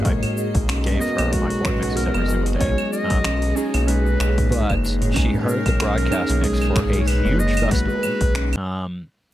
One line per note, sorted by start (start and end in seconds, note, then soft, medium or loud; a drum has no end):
0.00 0.99 B3 loud
0.00 0.05 F#4 loud
0.00 3.50 F#4 medium
0.00 8.56 G#4 medium
0.00 0.07 A#4 loud
0.00 1.66 B4 loud
0.00 3.72 D#5 medium
0.05 0.20 B1 loud
0.05 0.22 G#3 medium
0.05 0.97 F#4 medium
0.05 0.98 A#4 loud
0.05 kick loud
0.05 open hi-hat medium
0.05 shaker soft
0.23 0.31 G#4 medium
0.23 open hi-hat soft
0.23 darbuka dum loud
0.23 claves medium
0.23 shaker soft
0.37 shaker medium
0.54 0.97 B1 medium
0.54 kick loud
0.54 open hi-hat soft
0.54 darbuka ka soft
0.54 darbuka tek medium
0.54 shaker soft
0.69 1.17 C#4 loud
0.69 finger snap medium
0.69 open hi-hat medium
0.69 claves medium
0.69 shaker medium
0.86 open hi-hat soft
0.86 shaker soft
0.99 1.29 B3 loud
0.99 1.29 F#4 medium
0.99 1.30 A#4 loud
0.99 1.34 D#5 loud
0.99 shaker medium
1.18 1.61 B1 medium
1.18 1.27 A#3 medium
1.18 open hi-hat soft
1.18 darbuka ka medium
1.18 darbuka tek soft
1.18 claves medium
1.18 shaker soft
1.32 1.50 G#3 loud
1.32 1.61 B3 medium
1.32 1.98 F#4 loud
1.32 1.62 F#4 medium
1.32 1.62 A#4 loud
1.32 kick medium
1.32 open hi-hat medium
1.32 shaker soft
1.50 1.59 G#4 medium
1.50 open hi-hat soft
1.50 shaker soft
1.64 2.10 B1 loud
1.64 1.78 B3 medium
1.64 1.82 C#4 medium
1.64 1.78 F#4 medium
1.64 1.79 B4 medium
1.64 finger snap medium
1.64 kick loud
1.64 darbuka dum medium
1.64 claves medium
1.64 shaker medium
1.82 2.57 F#4 medium
1.82 2.58 F#5 medium
1.82 open hi-hat soft
1.82 darbuka tek medium
1.82 shaker soft
1.96 2.13 B3 medium
1.96 2.46 A#4 loud
1.96 open hi-hat medium
1.96 shaker soft
2.14 2.57 F#1 loud
2.14 2.27 B3 medium
2.14 darbuka ka soft
2.14 darbuka tek medium
2.14 claves medium
2.14 shaker soft
2.29 2.44 F#3 medium
2.29 shaker medium
2.46 open hi-hat soft
2.46 shaker soft
2.58 2.75 B1 loud
2.58 2.77 G#3 medium
2.58 3.52 C#4 loud
2.58 3.53 D#4 medium
2.58 2.90 C#5 loud
2.58 kick loud
2.58 open hi-hat soft
2.58 shaker soft
2.63 3.54 G#4 loud
2.78 2.86 G#4 medium
2.78 claves medium
2.78 shaker soft
2.92 8.52 D#4 medium
2.92 3.58 D#5 loud
2.92 shaker medium
3.09 3.53 B1 medium
3.09 kick loud
3.09 open hi-hat soft
3.09 darbuka ka soft
3.09 darbuka tek medium
3.09 shaker soft
3.24 3.72 C#4 loud
3.24 finger snap medium
3.24 open hi-hat medium
3.24 claves medium
3.24 shaker soft
3.42 8.56 C#5 medium
3.42 open hi-hat soft
3.42 shaker soft
3.55 3.84 C#4 loud
3.55 3.85 D#4 medium
3.55 3.90 G#4 loud
3.55 3.85 G#4 loud
3.55 shaker medium
3.74 4.16 B1 medium
3.74 3.82 A#3 medium
3.74 open hi-hat soft
3.74 darbuka ka medium
3.74 darbuka tek soft
3.74 claves medium
3.74 shaker soft
3.86 4.05 G#3 medium
3.86 5.12 C#4 medium
3.86 5.12 D#4 medium
3.86 4.84 B4 loud
3.86 open hi-hat medium
3.86 shaker soft
3.90 5.14 G#4 medium
4.06 4.14 G#4 medium
4.06 darbuka ka soft
4.06 shaker soft
4.20 4.65 B1 loud
4.20 finger snap medium
4.20 darbuka tek medium
4.20 claves medium
4.20 shaker medium
4.38 4.68 D#4 medium
4.38 kick loud
4.38 open hi-hat soft
4.38 darbuka tek medium
4.38 darbuka dum medium
4.38 shaker soft
4.52 open hi-hat soft
4.52 shaker soft
4.70 5.12 F#1 loud
4.70 4.83 A#3 loud
4.70 kick medium
4.70 darbuka ka medium
4.70 claves medium
4.70 shaker soft
4.84 shaker medium
5.01 5.10 A#3 medium
5.01 open hi-hat soft
5.01 darbuka dum medium
5.01 shaker soft
5.14 5.31 B1 loud
5.14 5.33 G#3 medium
5.14 6.07 C#4 loud
5.14 6.08 D#4 medium
5.14 kick loud
5.14 open hi-hat medium
5.14 claves medium
5.14 shaker soft
5.18 6.09 G#4 loud
5.33 5.42 G#4 medium
5.33 darbuka dum loud
5.33 shaker soft
5.43 5.50 B4 medium
5.49 6.43 A#4 loud
5.49 shaker medium
5.66 6.08 B1 loud
5.66 kick loud
5.66 open hi-hat soft
5.66 darbuka ka soft
5.66 darbuka tek medium
5.66 claves medium
5.66 shaker soft
5.80 6.27 C#4 medium
5.80 finger snap medium
5.80 open hi-hat medium
5.80 shaker soft
5.98 open hi-hat soft
5.98 shaker soft
6.11 6.40 C#4 loud
6.11 6.40 D#4 medium
6.11 6.41 G#4 loud
6.11 claves medium
6.11 shaker medium
6.29 6.72 B1 medium
6.29 6.37 A#3 medium
6.29 open hi-hat soft
6.29 darbuka ka medium
6.29 shaker soft
6.41 6.60 G#3 loud
6.41 7.67 C#4 medium
6.41 7.68 D#4 medium
6.41 6.97 G#4 loud
6.41 kick medium
6.41 open hi-hat medium
6.41 shaker soft
6.45 7.69 G#4 loud
6.61 6.69 G#4 medium
6.61 claves medium
6.61 shaker soft
6.76 7.21 B1 loud
6.76 finger snap medium
6.76 kick loud
6.76 darbuka dum medium
6.76 shaker medium
6.93 7.23 D#4 medium
6.93 open hi-hat soft
6.93 darbuka tek medium
6.93 shaker soft
7.01 7.09 C#5 medium
7.07 7.41 B4 loud
7.07 open hi-hat soft
7.07 claves medium
7.07 shaker soft
7.25 7.67 F#1 loud
7.25 7.38 A#3 loud
7.25 darbuka ka medium
7.25 darbuka tek medium
7.25 shaker soft
7.39 7.73 D#5 loud
7.39 shaker medium
7.57 7.65 A#3 medium
7.57 open hi-hat soft
7.57 claves medium
7.57 shaker soft
7.69 7.86 B1 loud
7.69 7.88 G#3 medium
7.69 8.56 B3 loud
7.69 8.56 F#4 medium
7.69 8.56 B4 loud
7.69 kick loud
7.69 open hi-hat medium
7.69 shaker soft
7.73 8.56 B4 loud
7.79 8.56 F#4 medium
7.88 7.97 G#4 medium
7.88 shaker soft
8.03 claves medium
8.03 shaker medium
8.20 8.56 B1 loud
8.20 kick loud
8.20 open hi-hat soft
8.20 darbuka ka medium
8.20 darbuka tek medium
8.20 shaker soft
8.35 8.56 C#4 medium
8.35 finger snap medium
8.35 open hi-hat medium
8.35 shaker soft
8.53 open hi-hat soft
8.53 claves medium